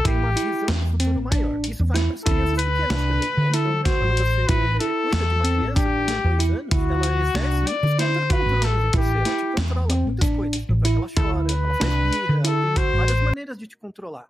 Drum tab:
HH |xxxxxxx|xxxxxxx|xxxxxxx|xxxxxxx|
SD |--o---o|--o--o-|--o--o-|--o-o-o|
BD |o---o--|o----o-|o---o--|o----o-|

HH |xxxxxxx|xxxxxxx|
SD |-oo----|--o----|
BD |o---o--|o----o-|